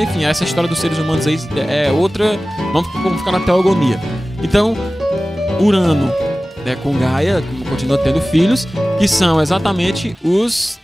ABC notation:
X:1
M:4/4
L:1/16
Q:"Swing" 1/4=165
K:Glyd
V:1 name="Violin"
f2 d2 e2 d8- d2 | z8 z2 a2 b2 =c'2 | c'2 b2 (3c'2 d'2 c'2 b2 f2 z4 | z16 |
z16 | z16 | z16 |]
V:2 name="Steel-string acoustic guitar"
z16 | z16 | z16 | z4 B2 c2 d2 d2 c2 d2 |
e2 c4 ^A8 z2 | z4 B2 c4 d2 d4 | c2 A8 z6 |]
V:3 name="Steel-string acoustic guitar"
[D,F,B,DG]2 z2 [D,F,B,DG] z3 [D,F,B,DG]2 z2 [D,F,B,DG] z3 | [E,G,CEA]2 z2 [E,G,CEA] z3 [E,G,CEA]2 z2 [E,G,CEA] z3 | [D,A,CFA]2 z2 [D,A,CFA] z3 [D,A,CFA]2 z2 [D,A,CFA] z3 | z16 |
z16 | z16 | z16 |]
V:4 name="Steel-string acoustic guitar"
[D,F,B,DG]2 z2 [D,F,B,DG] z3 [D,F,B,DG]2 z2 [D,F,B,DG] z3 | [E,G,CEA]2 z2 [E,G,CEA] z3 [E,G,CEA]2 z2 [E,G,CEA] z3 | [D,F,A,CF]2 z2 [D,F,A,CF] z3 [D,F,A,CF]2 z2 [D,F,A,CF] z3 | [G,B,EG]2 z2 [G,B,EG] z3 [G,B,EG]2 z2 [G,B,EG] z3 |
[C,E,^A,CF]2 z2 [C,E,A,CF] z3 [C,E,A,CF]2 z2 [C,E,A,CF] z3 | [B,,F,A,DF]2 z2 [B,,F,A,DF] z3 [B,,F,A,DF]2 z2 [B,,F,A,DF] z3 | [E,G,CEA]2 z2 [E,G,CEA] z3 [E,G,CEA]2 z2 [E,G,CEA] z3 |]
V:5 name="Upright bass" clef=bass
G,,4 B,,4 G,,4 B,,4 | A,,4 G,,4 F,,4 E,,4 | D,,4 C,,4 A,,,4 B,,,4 | G,,,4 D,,4 E,,4 G,,4 |
F,,2 z2 C,2 z2 ^A,,4 F,,4 | B,,,4 C,,4 D,,4 B,,,4 | A,,,4 F,,,4 G,,,4 A,,,4 |]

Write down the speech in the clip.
Enfim, essa história dos seres humanos aí é outra. Vamos, vamos ficar na teogonia. Então, Urano né, com Gaia continua tendo filhos, que são exatamente os.